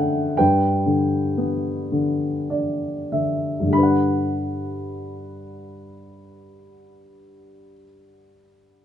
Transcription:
0.00 0.35 F#2 medium
0.00 0.41 D3 medium
0.00 0.35 F#3 medium
0.00 0.37 A3 soft
0.00 0.41 D5 medium
0.00 0.41 E5 medium
0.00 0.41 F#5 medium
0.00 0.37 G5 medium
0.37 3.59 G2 soft
0.37 3.07 B4 medium
0.37 3.06 G5 medium
0.86 1.90 D3 soft
1.38 3.68 B3 soft
1.92 3.10 D3 soft
2.50 3.67 D4 soft
2.50 3.07 D5 soft
3.12 3.64 D3 soft
3.12 3.68 E5 soft
3.60 7.71 G2 soft
3.65 7.76 D3 soft
3.69 7.80 G3 soft
3.69 7.83 B5 medium
3.74 7.84 D4 soft
3.78 7.89 B4 soft
3.83 7.94 F#5 soft

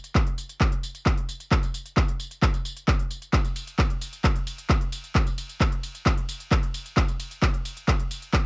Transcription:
0.04 closed hi-hat medium
0.04 tambourine soft
0.15 kick loud
0.15 clap loud
0.15 closed hi-hat medium
0.15 tambourine soft
0.27 closed hi-hat medium
0.38 open hi-hat loud
0.38 tambourine medium
0.49 closed hi-hat medium
0.49 tambourine soft
0.61 kick loud
0.61 clap loud
0.61 closed hi-hat medium
0.61 tambourine soft
0.72 closed hi-hat medium
0.83 open hi-hat loud
0.83 tambourine medium
0.95 closed hi-hat medium
0.95 tambourine soft
1.06 kick loud
1.06 clap loud
1.06 closed hi-hat medium
1.06 tambourine soft
1.17 closed hi-hat medium
1.29 open hi-hat loud
1.29 tambourine medium
1.40 closed hi-hat medium
1.40 tambourine soft
1.51 kick loud
1.51 clap loud
1.51 closed hi-hat medium
1.51 tambourine soft
1.63 closed hi-hat medium
1.63 tambourine soft
1.74 open hi-hat loud
1.74 tambourine medium
1.86 closed hi-hat medium
1.86 tambourine soft
1.97 kick loud
1.97 clap loud
1.97 closed hi-hat medium
1.97 tambourine soft
2.08 closed hi-hat medium
2.20 open hi-hat loud
2.20 tambourine medium
2.31 closed hi-hat medium
2.31 tambourine soft
2.42 kick loud
2.42 clap loud
2.42 closed hi-hat medium
2.42 tambourine soft
2.54 closed hi-hat medium
2.54 tambourine soft
2.65 open hi-hat loud
2.65 tambourine medium
2.76 closed hi-hat medium
2.76 tambourine soft
2.88 kick loud
2.88 clap loud
2.88 closed hi-hat medium
2.88 tambourine soft
2.99 closed hi-hat medium
3.11 open hi-hat loud
3.11 tambourine medium
3.22 closed hi-hat medium
3.22 tambourine soft
3.33 kick loud
3.33 clap loud
3.33 closed hi-hat medium
3.33 ride medium
3.33 tambourine soft
3.45 closed hi-hat medium
3.45 tambourine soft
3.56 open hi-hat loud
3.56 ride medium
3.56 tambourine medium
3.67 closed hi-hat medium
3.67 tambourine soft
3.79 kick loud
3.79 clap loud
3.79 closed hi-hat medium
3.79 ride medium
3.79 tambourine soft
3.90 closed hi-hat medium
4.01 open hi-hat loud
4.01 ride medium
4.01 tambourine medium
4.13 closed hi-hat medium
4.13 tambourine soft
4.24 kick loud
4.24 clap loud
4.24 closed hi-hat medium
4.24 ride medium
4.24 tambourine soft
4.36 closed hi-hat medium
4.47 open hi-hat loud
4.47 ride medium
4.47 tambourine medium
4.58 closed hi-hat medium
4.58 tambourine soft
4.70 kick loud
4.70 clap loud
4.70 closed hi-hat medium
4.70 ride medium
4.70 tambourine soft
4.81 closed hi-hat medium
4.92 open hi-hat loud
4.92 ride medium
4.92 tambourine medium
5.04 closed hi-hat medium
5.04 tambourine soft
5.15 kick loud
5.15 clap loud
5.15 closed hi-hat medium
5.15 ride medium
5.15 tambourine soft
5.27 closed hi-hat medium
5.27 tambourine soft
5.38 open hi-hat loud
5.38 ride medium
5.38 tambourine medium
5.49 closed hi-hat medium
5.49 tambourine soft
5.61 kick loud
5.61 clap loud
5.61 closed hi-hat medium
5.61 ride medium
5.61 tambourine soft
5.72 closed hi-hat medium
5.83 open hi-hat loud
5.83 ride medium
5.83 tambourine medium
5.95 closed hi-hat medium
5.95 tambourine soft
6.06 kick loud
6.06 clap loud
6.06 closed hi-hat medium
6.06 ride medium
6.06 tambourine soft
6.17 closed hi-hat medium
6.29 open hi-hat loud
6.29 ride medium
6.29 tambourine medium
6.40 closed hi-hat medium
6.40 tambourine soft
6.51 kick loud
6.51 clap loud
6.51 closed hi-hat medium
6.51 ride medium
6.51 tambourine soft
6.63 closed hi-hat medium
6.74 open hi-hat loud
6.74 ride medium
6.74 tambourine medium
6.86 closed hi-hat medium
6.86 tambourine soft
6.97 kick loud
6.97 clap loud
6.97 closed hi-hat medium
6.97 ride medium
6.97 tambourine soft
7.08 closed hi-hat medium
7.08 tambourine soft
7.20 open hi-hat loud
7.20 ride medium
7.20 tambourine medium
7.31 closed hi-hat medium
7.31 tambourine soft
7.42 kick loud
7.42 clap loud
7.42 closed hi-hat medium
7.42 ride medium
7.42 tambourine soft
7.54 closed hi-hat medium
7.65 open hi-hat loud
7.65 ride medium
7.65 tambourine medium
7.77 closed hi-hat medium
7.77 tambourine soft
7.88 kick loud
7.88 clap loud
7.88 closed hi-hat medium
7.88 ride medium
7.88 tambourine soft
7.99 closed hi-hat medium
8.11 open hi-hat loud
8.11 ride medium
8.11 tambourine medium
8.22 closed hi-hat medium
8.22 tambourine soft
8.33 kick loud
8.33 clap loud
8.33 closed hi-hat medium
8.33 ride medium
8.33 tambourine soft

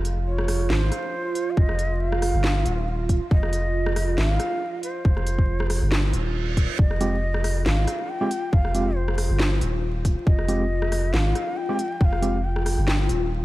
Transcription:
0.00 0.69 F1 loud
0.00 6.78 F4 medium
0.05 closed hi-hat medium
0.27 0.71 C#5 medium
0.39 cross-stick medium
0.48 cross-stick medium
0.48 open hi-hat medium
0.70 0.90 G#1 medium
0.70 1.52 C5 loud
0.70 snare loud
0.92 cross-stick medium
0.92 closed hi-hat medium
1.35 closed hi-hat medium
1.51 1.58 F5 medium
1.57 2.33 F1 loud
1.57 2.02 D#5 loud
1.57 kick loud
1.69 cross-stick medium
1.79 closed hi-hat medium
2.00 2.13 E5 loud
2.12 3.09 F5 loud
2.12 cross-stick medium
2.22 cross-stick medium
2.22 open hi-hat loud
2.34 2.65 G1 medium
2.44 snare loud
2.66 3.20 D#1 medium
2.66 closed hi-hat medium
3.09 kick medium
3.09 closed hi-hat medium
3.31 4.17 F1 loud
3.31 4.20 D#5 loud
3.31 kick loud
3.43 cross-stick medium
3.53 closed hi-hat medium
3.86 cross-stick medium
3.96 cross-stick medium
3.96 open hi-hat loud
4.18 4.38 G#1 medium
4.18 4.30 E5 loud
4.18 snare loud
4.30 4.83 F5 loud
4.40 cross-stick medium
4.40 closed hi-hat medium
4.83 6.31 C5 loud
4.83 closed hi-hat medium
5.05 5.80 F1 loud
5.05 kick loud
5.17 cross-stick medium
5.27 closed hi-hat medium
5.39 kick medium
5.60 cross-stick medium
5.70 cross-stick medium
5.70 open hi-hat medium
5.82 6.13 G1 medium
5.92 snare loud
5.92 reverse cymbal medium
6.13 6.67 D#1 medium
6.13 closed hi-hat medium
6.57 kick medium
6.57 closed hi-hat medium
6.79 7.65 F1 loud
6.79 13.44 F4 medium
6.79 7.62 D#5 loud
6.79 kick loud
6.91 cross-stick medium
7.01 7.15 G#3 medium
7.01 7.16 C4 medium
7.01 7.16 F4 medium
7.01 7.15 G4 medium
7.01 closed hi-hat medium
7.34 cross-stick medium
7.44 cross-stick medium
7.44 open hi-hat loud
7.66 7.86 G#1 medium
7.66 8.11 F5 loud
7.66 snare loud
7.88 cross-stick medium
7.88 closed hi-hat medium
8.10 8.54 G5 loud
8.21 8.29 G#3 medium
8.21 8.29 C4 medium
8.21 8.29 F4 medium
8.21 8.29 G4 medium
8.31 closed hi-hat medium
8.53 9.28 F1 loud
8.53 8.98 F5 loud
8.53 kick loud
8.65 cross-stick medium
8.75 8.89 G#3 medium
8.75 8.89 C4 medium
8.75 8.89 F4 medium
8.75 8.89 G4 medium
8.75 closed hi-hat medium
8.96 9.83 C5 medium
9.08 cross-stick medium
9.18 cross-stick medium
9.18 open hi-hat medium
9.30 9.61 G1 medium
9.40 snare loud
9.61 10.15 D#1 medium
9.61 closed hi-hat medium
10.05 kick medium
10.05 closed hi-hat medium
10.26 11.12 F1 loud
10.26 11.15 D#5 loud
10.26 kick loud
10.39 cross-stick medium
10.48 10.63 G#3 medium
10.48 10.63 C4 medium
10.48 10.63 F4 medium
10.48 10.63 G4 medium
10.48 closed hi-hat medium
10.82 cross-stick medium
10.92 cross-stick medium
10.92 open hi-hat medium
11.13 11.34 G#1 medium
11.13 11.58 F5 loud
11.13 snare loud
11.35 cross-stick medium
11.35 closed hi-hat medium
11.57 12.01 G5 loud
11.69 11.77 G#3 medium
11.69 11.77 C4 medium
11.69 11.77 F4 medium
11.69 11.77 G4 loud
11.79 closed hi-hat medium
12.01 12.76 F1 loud
12.01 12.06 G5 loud
12.01 kick loud
12.05 12.45 F5 loud
12.13 cross-stick medium
12.22 12.37 G#3 medium
12.22 12.37 C4 medium
12.22 12.37 F4 medium
12.22 12.37 G4 medium
12.22 closed hi-hat medium
12.44 13.31 G5 medium
12.56 cross-stick medium
12.66 cross-stick medium
12.66 open hi-hat medium
12.78 13.09 G1 loud
12.88 snare loud
13.09 13.44 D#1 medium
13.09 closed hi-hat medium

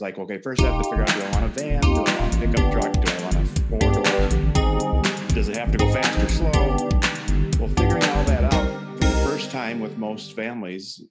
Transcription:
0.58 0.82 D#1 loud
0.58 2.55 D#3 medium
0.58 4.51 G3 medium
0.58 2.55 A#3 medium
0.58 1.18 D#4 medium
0.58 2.55 F4 medium
0.58 1.18 F4 medium
0.58 1.18 G4 medium
0.58 kick loud
0.58 closed hi-hat loud
0.84 closed hi-hat medium
0.96 1.03 G1 medium
1.08 snare medium
1.08 clap loud
1.08 closed hi-hat medium
1.21 closed hi-hat medium
1.33 1.48 D#1 medium
1.33 kick medium
1.33 closed hi-hat medium
1.58 closed hi-hat medium
1.70 1.78 D#1 loud
1.82 1.98 D#2 medium
1.82 2.27 D#4 medium
1.82 2.27 F4 medium
1.82 2.27 G4 loud
1.82 kick medium
1.82 closed hi-hat medium
1.95 closed hi-hat soft
2.07 snare medium
2.07 clap loud
2.07 closed hi-hat medium
2.20 2.27 D#1 medium
2.32 2.40 A1 loud
2.32 closed hi-hat medium
2.45 2.52 G#1 medium
2.57 2.80 G1 loud
2.57 4.53 D3 medium
2.57 3.16 B3 medium
2.57 4.53 B3 medium
2.57 3.16 D4 medium
2.57 4.53 G4 medium
2.57 3.16 G4 medium
2.57 kick loud
2.57 closed hi-hat loud
2.82 closed hi-hat medium
2.94 3.02 B1 medium
2.94 kick medium
3.06 snare medium
3.06 clap loud
3.06 closed hi-hat medium
3.19 closed hi-hat medium
3.31 3.47 G1 loud
3.31 closed hi-hat medium
3.56 kick medium
3.56 closed hi-hat medium
3.69 3.76 G1 loud
3.81 3.96 G2 loud
3.81 4.25 B3 medium
3.81 4.25 D4 medium
3.81 4.25 G4 loud
3.81 kick medium
3.81 closed hi-hat medium
3.94 closed hi-hat soft
4.06 snare medium
4.06 clap loud
4.06 closed hi-hat loud
4.18 4.26 G1 medium
4.31 4.38 A#1 loud
4.31 closed hi-hat medium
4.43 4.51 A1 medium
4.55 4.78 G#1 loud
4.55 6.52 C3 medium
4.55 6.52 D#3 medium
4.55 6.52 G#3 medium
4.55 5.14 C4 medium
4.55 5.14 D#4 medium
4.55 6.52 D#4 medium
4.55 5.14 G#4 loud
4.55 kick loud
4.55 closed hi-hat loud
4.80 closed hi-hat medium
4.93 5.00 C2 medium
5.05 snare loud
5.05 clap loud
5.05 closed hi-hat medium
5.17 closed hi-hat medium
5.30 5.45 G#1 medium
5.30 kick medium
5.30 closed hi-hat medium
5.54 closed hi-hat loud
5.67 5.75 G#1 loud
5.79 5.95 G#2 loud
5.79 6.24 C4 medium
5.79 6.24 D#4 medium
5.79 6.24 G#4 loud
5.79 kick medium
5.79 closed hi-hat medium
5.92 closed hi-hat soft
6.04 snare medium
6.04 clap loud
6.04 closed hi-hat medium
6.17 6.24 A#1 medium
6.29 6.37 A1 loud
6.29 closed hi-hat medium
6.42 6.49 G#1 medium
6.53 6.77 G1 loud
6.53 8.50 D3 medium
6.53 8.50 G3 medium
6.53 7.13 B3 medium
6.53 8.50 B3 medium
6.53 7.13 D4 medium
6.53 8.50 G4 medium
6.53 7.13 G4 medium
6.53 kick loud
6.53 closed hi-hat loud
6.78 closed hi-hat medium
6.91 6.98 B1 medium
6.91 kick loud
7.03 snare medium
7.03 clap loud
7.03 closed hi-hat medium
7.15 closed hi-hat medium
7.28 7.44 G1 loud
7.28 closed hi-hat medium
7.53 kick loud
7.53 closed hi-hat medium
7.65 7.73 G1 loud
7.77 7.93 G2 loud
7.77 8.22 B3 medium
7.77 8.22 D4 medium
7.77 8.22 G4 medium
7.77 kick medium
7.77 closed hi-hat medium
7.90 closed hi-hat soft
8.02 snare medium
8.02 clap loud
8.02 closed hi-hat loud
8.15 8.23 G1 medium
8.27 8.35 D2 loud
8.27 closed hi-hat medium
8.40 8.47 C#2 medium
8.52 8.66 C2 medium
8.52 8.66 C4 medium
8.52 8.66 D#4 medium
8.52 8.66 A#4 medium
8.52 kick loud
8.52 snare medium
9.02 9.25 C2 loud
9.02 9.25 C4 medium
9.02 9.25 D#4 medium
9.02 9.25 A#4 medium
9.02 kick loud
9.02 crash medium

